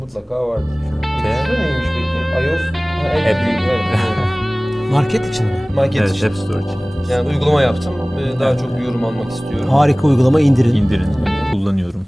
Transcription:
0.57 fingered electric bass D2, tonewheel organ F#3 C4 D4 A4
1.04 lead electric guitar A4
1.46 lead electric guitar C5
1.85 fingered electric bass E2
2.75 lead electric guitar F4
3.13 fingered electric bass F#2, lead electric guitar D4
3.58 lead electric guitar F#4
4.41 fingered electric bass A2
5.68 fingered electric bass G2, tonewheel organ F3 B3 D4 G4
6.97 fingered electric bass F2
8.25 fingered electric bass B2
9.53 fingered electric bass G2
10.80 fingered electric bass D2, tonewheel organ F#3 C4 D4 A4
11.27 lead electric guitar A4

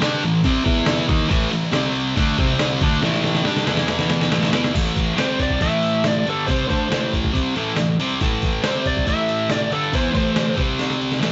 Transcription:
0.02 distorted electric guitar G3 D4 G4, snare, crash
0.23 distorted electric guitar A2 E3, crash
0.44 distorted electric guitar C3 G3 C4, kick, crash
0.65 distorted electric guitar E3 B3 E4, kick, crash
0.76 snare
0.86 snare, crash
1.07 distorted electric guitar D#3 A#3 D#4, kick, crash
1.29 distorted electric guitar A2 E3 A3, kick, crash
1.52 distorted electric guitar A2 E3, crash
1.63 snare
1.72 distorted electric guitar C3 G3 C4, snare, crash
1.95 crash
2.16 distorted electric guitar D3 A3 D4, kick, crash
2.37 distorted electric guitar C3 G3 C4, kick, crash
2.49 snare
2.59 snare, crash
2.81 distorted electric guitar D3 A3 D4, kick, crash
3.02 distorted electric guitar A2 E3 A3, snare
3.14 snare
3.24 snare
3.35 snare
3.44 distorted electric guitar G3 D4 G4, snare
3.56 snare
3.67 distorted electric guitar E3 B3 E4, snare
3.77 snare
3.88 snare
3.99 snare
4.10 snare
4.21 snare
4.31 distorted electric guitar A2 E3 A3, snare
4.43 snare
4.52 distorted electric guitar E3 B3 E4, snare
4.64 snare
4.74 distorted electric guitar A2 E3 A3, kick, open hi-hat, crash
4.96 kick, open hi-hat
5.17 distorted electric guitar C3 G3 C4, electric slide guitar C5, snare, open hi-hat
5.39 electric slide guitar D5, kick, open hi-hat
5.50 kick
5.61 distorted electric guitar A2 E3 A3, electric slide guitar E5, kick, open hi-hat
5.83 open hi-hat
6.04 electric slide guitar D5, snare, open hi-hat
6.26 distorted electric guitar G2 D3 G3, electric slide guitar A4, open hi-hat
6.47 distorted electric guitar C3 G3 C4, electric slide guitar C5, kick, open hi-hat
6.68 distorted electric guitar D3 A3 D4, electric slide guitar C5, kick, open hi-hat
6.90 distorted electric guitar A2 E3 A3, snare, open hi-hat
7.13 kick, open hi-hat
7.24 kick
7.32 distorted electric guitar C3 G3 C4, kick, open hi-hat
7.56 distorted electric guitar A2 E3 A3, open hi-hat
7.76 distorted electric guitar A2 E3, snare, open hi-hat
8.00 distorted electric guitar C3 G3 C4, open hi-hat
8.20 distorted electric guitar A2 E3 A3, kick, open hi-hat
8.42 kick, open hi-hat
8.63 distorted electric guitar C3 G3 C4, electric slide guitar C5, snare, open hi-hat
8.86 electric slide guitar D5, kick, open hi-hat
8.97 kick
9.06 distorted electric guitar A2 E3 A3, electric slide guitar E5, kick, open hi-hat
9.29 open hi-hat
9.50 electric slide guitar D5, snare, open hi-hat
9.70 distorted electric guitar G2 D3 G3, electric slide guitar A4, open hi-hat
9.93 distorted electric guitar E3 B3 E4, electric slide guitar C5, kick, open hi-hat
10.12 distorted electric guitar A2 E3 A3, kick, open hi-hat
10.17 electric slide guitar C5
10.36 snare, open hi-hat
10.56 distorted electric guitar C3 G3 C4, kick, open hi-hat
10.79 snare, open hi-hat
10.90 snare
11.01 open hi-hat
11.12 snare
11.21 distorted electric guitar A2 E3 A3, snare, open hi-hat

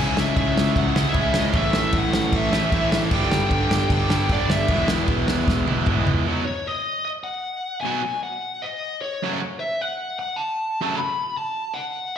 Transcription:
Already playing: picked electric bass C#2, distorted electric guitar C#3 G#3, lead electric guitar G#5
0.00 distorted electric guitar C#4 E4
0.17 picked electric bass C#2, lead electric guitar E5, snare
0.37 picked electric bass C#2, lead electric guitar E5, kick, crash
0.56 picked electric bass C#2, snare
0.76 picked electric bass C#2, lead electric guitar F#5, kick, crash
0.95 picked electric bass C#2, distorted electric guitar C#3 G#3 C#4 E4, snare
1.09 lead electric guitar E5
1.14 picked electric bass C#2, distorted electric guitar C#3 G#3 C#4, kick, crash
1.18 distorted electric guitar E4
1.34 picked electric bass C#2, snare
1.39 lead electric guitar D#5
1.52 picked electric bass A1, distorted electric guitar A2 E3 A3 C#4 E4, lead electric guitar E5, kick, crash
1.73 picked electric bass A1, snare
1.93 picked electric bass A1, kick, crash
1.98 lead electric guitar F#5
2.13 picked electric bass A1, snare
2.32 picked electric bass A1, lead electric guitar E5, kick, crash
2.51 picked electric bass A1, distorted electric guitar E3 A3 C#4 E4, snare
2.55 distorted electric guitar A2
2.70 picked electric bass A1, distorted electric guitar A2 E3 A3 C#4 E4, kick, crash
2.91 picked electric bass A1, lead electric guitar E5, snare
3.11 picked electric bass G1, distorted electric guitar G2 D3 G3 B3 D4, lead electric guitar G5, kick, crash
3.32 picked electric bass G1, snare
3.51 picked electric bass G1, kick, crash
3.70 picked electric bass G1, snare
3.90 picked electric bass G1, lead electric guitar G5, kick, crash
4.08 picked electric bass G1, distorted electric guitar G2 D3 G3 B3 D4, snare
4.13 lead electric guitar G5
4.29 picked electric bass G1, distorted electric guitar G2 D3 G3 B3 D4, lead electric guitar D5, kick, crash
4.48 picked electric bass G1, lead electric guitar E5, snare
4.67 picked electric bass E1, distorted electric guitar E2 B2 E3, kick, crash
4.71 distorted electric guitar G#3 B3 E4
4.88 picked electric bass E1, snare
5.08 picked electric bass E1, kick, crash
5.28 picked electric bass E1, snare
5.48 picked electric bass E1, kick, snare
5.67 picked electric bass E1, distorted electric guitar E2 B2 E3 G#3 B3 E4, high tom
5.71 distorted electric guitar E3
5.86 picked electric bass E1, distorted electric guitar E2 B2 E3 G#3 B3, kick, mid tom
5.91 distorted electric guitar E4
6.06 picked electric bass C#2, floor tom
6.27 distorted electric guitar B2 F#3 B3 D#4 F#4
6.45 lead electric guitar C#5
6.67 lead electric guitar D#5
7.05 lead electric guitar D#5
7.24 lead electric guitar F#5
7.81 lead electric guitar G#5
7.85 distorted electric guitar B2 F#3 B3 D#4 F#4
8.23 lead electric guitar F#5
8.62 lead electric guitar D#5
9.02 lead electric guitar C#5
9.23 distorted electric guitar F#2 C#3 F#3 A3 C#4 F#4
9.60 lead electric guitar E5
9.81 lead electric guitar F#5
10.19 lead electric guitar F#5
10.36 lead electric guitar A5
10.81 distorted electric guitar F#2 C#3 F#3 A3 C#4 F#4
10.97 lead electric guitar B5
11.37 lead electric guitar A5
11.74 lead electric guitar F#5

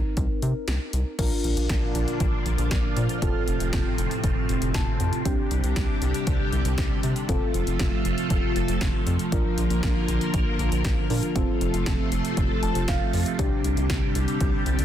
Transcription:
Already playing: synth keys C4 D#4 A#4
0.17 analog synth bass C2, kick, closed hi-hat
0.42 analog synth bass C3, closed hi-hat
0.68 analog synth bass C2, snare, closed hi-hat
0.93 analog synth bass C2, closed hi-hat
1.19 analog synth bass A#1, string machine A#2 D3 F3 D4 F4, synth keys D4 F4 A#4, kick, closed hi-hat, crash
1.44 analog synth bass A#1, closed hi-hat
1.57 analog synth bass A#1, closed hi-hat
1.69 analog synth bass A#1, kick, snare, closed hi-hat
1.95 analog synth bass A#1, closed hi-hat
2.08 closed hi-hat
2.20 analog synth bass A#1, kick, closed hi-hat
2.46 analog synth bass A#1, closed hi-hat
2.58 analog synth bass A#1, closed hi-hat
2.71 analog synth bass A#1, kick, snare, closed hi-hat
2.97 analog synth bass A#2, closed hi-hat
3.09 closed hi-hat
3.22 analog synth bass F1, string machine A2 C3 C4, synth keys C4 F4 A4, kick, closed hi-hat
3.48 analog synth bass F1, closed hi-hat
3.60 analog synth bass F1, closed hi-hat
3.73 analog synth bass F1, kick, snare, closed hi-hat
3.98 analog synth bass F1, closed hi-hat
4.11 closed hi-hat
4.24 analog synth bass F1, kick, closed hi-hat
4.49 analog synth bass F1, closed hi-hat
4.62 analog synth bass F1, closed hi-hat
4.74 analog synth bass F1, synth keys A5, kick, snare, closed hi-hat
5.00 analog synth bass F2, closed hi-hat
5.13 closed hi-hat
5.25 analog synth bass C2, string machine D3 G3 D4 G4, synth keys C4 D4 G4, kick, closed hi-hat
5.51 analog synth bass C2, closed hi-hat
5.64 analog synth bass C2, closed hi-hat
5.76 analog synth bass C2, kick, snare, closed hi-hat
6.02 analog synth bass C2, closed hi-hat
6.14 closed hi-hat
6.27 analog synth bass C2, kick, closed hi-hat
6.53 analog synth bass C2, closed hi-hat
6.65 analog synth bass C2, closed hi-hat
6.78 analog synth bass C2, kick, snare, closed hi-hat
7.03 analog synth bass C3, closed hi-hat
7.16 closed hi-hat
7.29 analog synth bass F1, string machine F3 A3 F4 A4, synth keys C4 F4 A4, kick, closed hi-hat
7.54 analog synth bass F1, closed hi-hat
7.67 analog synth bass F1, closed hi-hat
7.79 analog synth bass F1, kick, snare, closed hi-hat
8.05 analog synth bass F1, closed hi-hat
8.18 closed hi-hat
8.30 analog synth bass F1, kick, closed hi-hat
8.56 analog synth bass F1, closed hi-hat
8.68 analog synth bass F1, closed hi-hat
8.81 analog synth bass F1, kick, snare, closed hi-hat
9.07 analog synth bass F2, closed hi-hat
9.19 closed hi-hat
9.32 analog synth bass A#1, string machine D3 A#3 F4 A#4, synth keys D4 F4 A#4, kick, closed hi-hat
9.58 analog synth bass A#1, closed hi-hat
9.70 analog synth bass A#1, closed hi-hat
9.83 analog synth bass A#1, kick, snare, closed hi-hat
10.08 analog synth bass A#1, closed hi-hat
10.21 closed hi-hat
10.34 analog synth bass A#1, kick, closed hi-hat
10.59 analog synth bass A#1, closed hi-hat
10.72 analog synth bass A#1, closed hi-hat
10.84 analog synth bass A#1, kick, snare, closed hi-hat
11.10 analog synth bass A#2, synth keys D4 F4 A#4, open hi-hat
11.23 closed hi-hat
11.36 analog synth bass F1, string machine C3 F3 A3 F4 A4, synth keys C4 F4 A4, kick, closed hi-hat
11.61 analog synth bass F1, closed hi-hat
11.74 analog synth bass F1, closed hi-hat
11.86 analog synth bass F1, kick, snare, closed hi-hat
12.12 analog synth bass F1, closed hi-hat
12.25 closed hi-hat
12.37 analog synth bass F1, kick, closed hi-hat
12.63 analog synth bass F1, synth keys A5, closed hi-hat
12.75 analog synth bass F1, closed hi-hat
12.88 analog synth bass F1, synth keys F5, kick, snare, closed hi-hat
13.13 analog synth bass F2, open hi-hat
13.26 closed hi-hat
13.39 analog synth bass C2, string machine D3 G3 D4 G4, synth keys C4 D4 G4, kick, closed hi-hat
13.64 analog synth bass C2, closed hi-hat
13.77 analog synth bass C2, closed hi-hat
13.90 analog synth bass C2, kick, snare, closed hi-hat
14.15 analog synth bass C2, closed hi-hat
14.28 closed hi-hat
14.41 analog synth bass C2, kick, closed hi-hat
14.66 analog synth bass C2, closed hi-hat
14.79 analog synth bass C2, closed hi-hat

